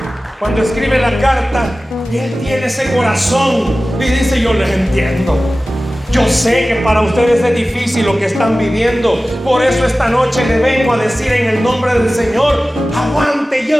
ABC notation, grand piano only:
X:1
M:3/4
L:1/8
Q:"Swing" 1/4=149
K:Bbdor
V:1 name="Grand piano"
z2 [F,B,EG] z3 | z [E,A,DF] z3 [E,A,DF] | z2 [F,B,EG] z [F,B,EA] z | [=E,=A,=DG] [F,B,_E_A]2 z [G,CFB] z |
z2 [E,A,DG] z [F,B,EG] z | z3 [F,B,EA]3 | z3 [F,B,EA] z [F,B,EA]- | [F,B,EA]2 [G,CFB] z [G,CFB] z |
z3 [F,B,EA] z [E,A,DG]- | [E,A,DG]2 z [F,B,EA] z [G,CFB]- | [G,CFB]2 z [F,B,EA] z [=E,=A,_E_G] |]